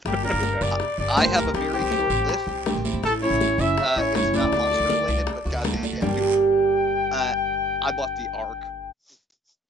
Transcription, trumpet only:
X:1
M:4/4
L:1/8
Q:1/4=161
K:Gm
V:1 name="Trumpet"
G B2 d2 d c B | G G6 z | A ^c2 =e2 c c d- | d6 z2 |
g8- | g8 |]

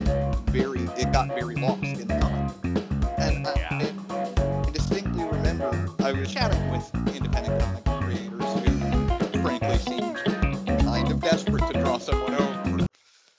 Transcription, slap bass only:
X:1
M:4/4
L:1/16
Q:"Swing 16ths" 1/4=112
K:Dbmix
V:1 name="Slap bass" clef=bass
D,,2 z D,, z F,, z D,, D, z2 D, z D, z =D,, | D,,2 z F,, z D,, z D,, D, z2 D, z4 | G,,,2 z G,,, z B,,, z G,,, _F,, z G,, z2 G,, z =G,,, | G,,,2 z B,,, z G,,, z G,,, G,, z2 G,, z4 |
D,,3 z2 F,, z A,, z4 z D, z =D,, | D,,3 z2 D,, z _F,, z6 =F,, =G,,, |]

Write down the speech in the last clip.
very it got very lost in the con and Yeah. I, I distinctly remember I was chatting with independent comic creators who frankly seemed kind of desperate to draw someone over.